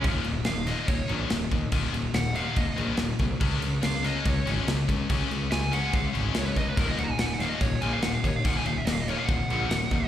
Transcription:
0.04 picked electric bass D#1, distorted electric guitar D#2 A#2 D#3, kick, crash
0.24 picked electric bass D#1, distorted electric guitar D#2 A#2, crash
0.45 picked electric bass D#1, distorted electric guitar D#2 A#2, lead electric guitar F5, snare, crash
0.67 distorted electric guitar D#2 A#2 D#3, lead electric guitar D#5, snare, crash
0.88 picked electric bass D#1, distorted electric guitar D#2 A#2, lead electric guitar C#5, kick, crash
1.08 picked electric bass A#1, distorted electric guitar D#2 A#2 D#3, crash
1.30 picked electric bass D#1, distorted electric guitar D#2 A#2, snare, crash
1.51 picked electric bass D#2, distorted electric guitar D#2 A#2, kick, crash
1.72 picked electric bass D#1, distorted electric guitar D#2 A#2 D#3, kick, crash
1.93 picked electric bass D#1, distorted electric guitar D#2 A#2, crash
2.14 picked electric bass D#1, distorted electric guitar D#2 A#2, lead electric guitar F#5, snare, crash
2.35 distorted electric guitar D#2 A#2 D#3, lead electric guitar F5, crash
2.55 picked electric bass D#1, distorted electric guitar D#2 A#2, lead electric guitar D#5, kick, crash
2.76 picked electric bass A#1, distorted electric guitar D#2 A#2 D#3, crash
2.97 picked electric bass D#1, distorted electric guitar D#2 A#2, snare, crash
3.19 picked electric bass C2, distorted electric guitar D#2 A#2, kick, crash
3.40 picked electric bass C#2, distorted electric guitar C#3 G#3 C#4, kick, crash
3.61 picked electric bass C#2, distorted electric guitar C#3 G#3, crash
3.82 picked electric bass C#2, distorted electric guitar C#3 G#3, lead electric guitar F5, snare, crash
4.03 distorted electric guitar C#3 G#3 C#4, lead electric guitar D#5, snare, crash
4.25 picked electric bass C#2, distorted electric guitar C#3 G#3, lead electric guitar C#5, kick, crash
4.45 picked electric bass G#1, distorted electric guitar C#3 G#3 C#4, crash
4.67 picked electric bass C#2, distorted electric guitar C#3 G#3, snare, crash
4.88 picked electric bass C#2, distorted electric guitar C#3 G#3, kick, crash
5.09 picked electric bass C#2, distorted electric guitar C#3 G#3 C#4, kick, crash
5.30 picked electric bass C#2, distorted electric guitar C#3 G#3, crash
5.51 picked electric bass C#2, distorted electric guitar C#3 G#3, lead electric guitar G#5, snare, crash
5.72 distorted electric guitar C#3 G#3 C#4, lead electric guitar F#5, crash
5.92 picked electric bass C#2, distorted electric guitar C#3 G#3, lead electric guitar F5, kick, crash
6.13 picked electric bass G#1, distorted electric guitar C#3 G#3 C#4, crash
6.34 picked electric bass C#2, distorted electric guitar C#3 G#3, lead electric guitar C#5, snare, crash
6.45 lead electric guitar B4
6.52 picked electric bass C#2, distorted electric guitar C#3, lead electric guitar C#5, kick, crash
6.57 distorted electric guitar G#3, lead electric guitar D#5
6.69 lead electric guitar B4
6.77 picked electric bass D#1, distorted electric guitar D#2 A#2 D#3, lead electric guitar A#4, kick, crash
6.87 lead electric guitar D#5
6.98 picked electric bass D#1, distorted electric guitar D#2 A#2, lead electric guitar F#5, crash
7.04 lead electric guitar A#5
7.11 lead electric guitar G#5
7.18 picked electric bass D#1, distorted electric guitar D#2, lead electric guitar F#5, snare, crash
7.22 distorted electric guitar A#2, lead electric guitar G#5
7.33 lead electric guitar F#5
7.40 distorted electric guitar D#2 A#2 D#3, lead electric guitar F5, snare, crash
7.49 lead electric guitar D#5
7.61 picked electric bass D#1, distorted electric guitar D#2 A#2, lead electric guitar C#5, kick, crash
7.81 picked electric bass A#1, distorted electric guitar D#2 A#2 D#3, lead electric guitar G#5, crash
7.93 lead electric guitar F5
8.02 picked electric bass D#1, distorted electric guitar D#2 A#2, lead electric guitar F#5, snare, crash
8.14 lead electric guitar F5
8.24 picked electric bass D#2, distorted electric guitar D#2 A#2, lead electric guitar C#5, kick, crash
8.36 lead electric guitar F5
8.44 picked electric bass D#1, distorted electric guitar D#2 A#2 D#3, lead electric guitar F#5, kick, crash
8.57 lead electric guitar G#5
8.66 picked electric bass D#1, distorted electric guitar D#2 A#2, lead electric guitar F5, crash
8.77 lead electric guitar E5
8.86 picked electric bass D#1, distorted electric guitar D#2 A#2, lead electric guitar D#5, snare, crash
8.93 lead electric guitar F5
9.02 lead electric guitar D#5
9.08 distorted electric guitar D#2 A#2 D#3, lead electric guitar C#5, crash
9.17 lead electric guitar F5
9.27 picked electric bass D#1, distorted electric guitar D#2 A#2, lead electric guitar F#5, kick, crash
9.50 picked electric bass A#1, distorted electric guitar D#2 A#2 D#3, crash
9.71 picked electric bass D#1, distorted electric guitar D#2 A#2, snare, crash
9.91 picked electric bass D#2, distorted electric guitar D#2 A#2, kick, crash

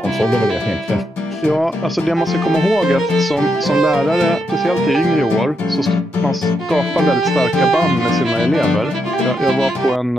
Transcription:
0.03 steel-string acoustic guitar C3 G3 A#3 E4 G4, violin E4
0.20 steel-string acoustic guitar A#3 E4 G4, violin G4
0.32 steel-string acoustic guitar C3 G3 A#3 E4 G4
0.50 violin E4
0.60 steel-string acoustic guitar C3 G3 A#3 E4 G4
0.88 steel-string acoustic guitar C3 G3 A#3 E4 G4
1.16 steel-string acoustic guitar C3 G3 A#3 E4 G4
1.32 steel-string acoustic guitar A#3 E4 G4
1.44 steel-string acoustic guitar C3 G3 A#3 E4 G4
1.72 steel-string acoustic guitar C3 G3 A#3 E4 G4
1.98 steel-string acoustic guitar C3 G3 A#3 E4 G4
2.16 violin G4
2.27 steel-string acoustic guitar F3 C4 D#4 A4, violin F4
2.43 steel-string acoustic guitar C4 D#4 A4, violin G4
2.54 steel-string acoustic guitar F3 C4 D#4 A4, violin A4
2.81 steel-string acoustic guitar F3 C4 D#4 A4, violin C5
2.98 violin A#4
3.09 steel-string acoustic guitar F3 C4 D#4 A4, violin A4
3.37 steel-string acoustic guitar C3 G3 A#3 E4 G4, violin G4
3.53 steel-string acoustic guitar A#3 E4 G4
3.65 steel-string acoustic guitar C3 G3 A#3 E4 G4, violin C5
3.93 steel-string acoustic guitar C3 G3 A#3 E4 G4, violin A#4
4.10 violin A4
4.20 steel-string acoustic guitar C3 G3 A#3 E4 G4
4.48 steel-string acoustic guitar C3 G3 A#3 E4 G4, violin G4
4.64 steel-string acoustic guitar A#3 E4 G4, violin A#4
4.76 steel-string acoustic guitar C3 G3 A#3 E4 G4
4.95 violin G4
5.03 steel-string acoustic guitar C3 G3 A#3 E4 G4
5.30 steel-string acoustic guitar C3 G3 A#3 E4 G4
5.58 steel-string acoustic guitar A2 F3 G3 C#4 F4 A4
5.74 steel-string acoustic guitar G3 C#4 F4 A4
5.85 steel-string acoustic guitar A2 F3 G3 C#4 F4 A4
6.13 steel-string acoustic guitar A2 F3 G3 C#4 F4 A4
6.41 steel-string acoustic guitar A2 F3 G3 C#4 F4 A4
6.60 violin F4
6.69 steel-string acoustic guitar D3 F3 C4 D4 A4, violin E4
6.87 steel-string acoustic guitar C4 D4 A4
6.98 steel-string acoustic guitar D3 F3 C4 D4 A4, violin G4
7.25 steel-string acoustic guitar D3 F3 C4 D4 A4, violin A4
7.53 steel-string acoustic guitar D3 F3 C4 D4 A4, violin G4
7.73 violin F4
7.81 steel-string acoustic guitar G2 D3 F3 B3 D4 G4
7.96 steel-string acoustic guitar F3 B3 D4 G4, violin F4
8.08 steel-string acoustic guitar G2 D3 F3 B3 D4 G4
8.26 violin E4
8.35 steel-string acoustic guitar G2 D3 F3 B3 D4 G4, violin E4
8.54 violin D4
8.63 steel-string acoustic guitar G2 D3 F3 B3 D4 G4
8.83 violin D4
8.90 steel-string acoustic guitar C3 G3 A#3 E4 G4
8.94 violin E4
9.05 steel-string acoustic guitar A#3 E4 G4, violin F4
9.13 violin G4
9.18 steel-string acoustic guitar C3 G3 A#3 E4 G4, violin E4
9.30 violin F4
9.39 violin G4
9.47 steel-string acoustic guitar C3 G3 A#3 E4 G4, violin E4
9.59 violin E4
9.69 violin F4
9.75 steel-string acoustic guitar C3 G3 A#3 E4 G4, violin G4
9.88 violin F4

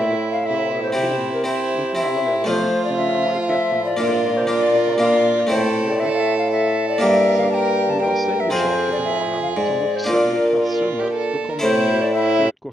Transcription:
Already playing: harpsichord A2 C4 E4, bassoon A2, violin E4, recorder E5
0.32 recorder F5
0.45 violin E4, recorder E5
0.83 recorder C5
0.92 harpsichord C3 C4 E4, bassoon C3, violin E4
1.34 recorder A#4
1.44 harpsichord C4 E4, recorder C5
1.49 violin E4
1.95 harpsichord C4 E4, recorder E5
1.99 violin E4
2.44 harpsichord F3 A3 F4, bassoon F3, recorder D5
2.49 violin F4, recorder C5
2.85 recorder D5
2.97 recorder E5
3.34 recorder F5
3.47 recorder E5
3.85 recorder D5
3.97 bassoon A#2, harpsichord A#2 A#3 D4
4.01 violin F4
4.37 recorder C5
4.47 harpsichord A#3 D4, violin F4, recorder D5
4.98 harpsichord A#3 D4, violin F4, recorder F5
5.47 harpsichord A2 A3 C4 E4, violin A4, recorder C5
5.51 bassoon A2
5.90 recorder D5
6.00 violin A4, recorder E5
6.09 recorder D5
6.15 recorder F5
6.20 recorder E5
6.38 recorder F5
6.51 violin A4, recorder E5
6.89 recorder D5
6.98 harpsichord G2 A#3 D4 G4, violin A#4, recorder F5
7.02 bassoon G2, recorder E5
7.38 recorder F5
7.51 violin A#4, recorder G5 A5
7.90 recorder A5
8.01 violin A#4, recorder G5
8.40 recorder E5
8.50 harpsichord F2 C4 F4 G#4, bassoon F2, violin G#4, recorder C5
8.92 recorder D5
9.05 recorder E5
9.42 recorder F5
9.56 bassoon G#2, harpsichord G#2, recorder D5
9.96 recorder C5
10.04 harpsichord A#3 D4 F4, violin F4, recorder C5
10.09 harpsichord A#2, bassoon A#2, recorder A#4
10.60 violin F4
10.99 violin G4
11.13 violin A4
11.49 violin A#4
11.59 harpsichord A2 E4 A4 C5, violin E4, recorder C5
11.64 bassoon A2
12.02 recorder D5
12.14 violin E4, recorder E5

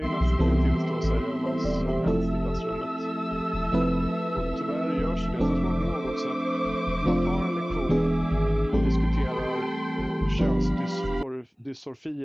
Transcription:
Already playing: fm electric piano E3 G3 B3 C4 G4 A4, string section G4 E5 C6
0.20 analog synth bass B1
0.39 analog synth bass C2, fm electric piano E3 G3 B3 C4 A4
1.03 analog synth bass A1
1.46 fm electric piano E4 C5
1.64 analog synth bass E1, fm electric piano D5
1.88 fm electric piano G4 E5
2.06 analog synth bass F1, fm electric piano F3 A3 C4 E4 A4, string section A4 E5 E6
2.70 analog synth bass E1
3.31 analog synth bass E1
3.53 analog synth bass E1
3.72 analog synth bass F1, fm electric piano F3 A3 C4 E4 B4
4.37 analog synth bass E1
4.98 analog synth bass E1
5.39 analog synth bass F1, fm electric piano F3 A3 C4 D4 A4, string section C5 D6
6.04 analog synth bass E1
6.64 analog synth bass E1
6.87 analog synth bass E1
7.06 analog synth bass F1, fm electric piano F3 A3 C4 D4 F4
7.70 analog synth bass E1
7.89 analog synth bass E1, fm electric piano E3 G#3 B3 D4 G#4, string section G#4 E5
8.31 analog synth bass G#1
8.72 analog synth bass A1, fm electric piano E3 G3 A3 C4 G4, string section A4 G5 C6
9.37 analog synth bass G1
9.98 analog synth bass G1
10.21 analog synth bass G1
10.39 analog synth bass G1, fm electric piano F3 G3 B3 D4 G4, string section G4 F5 B5
11.04 analog synth bass E1

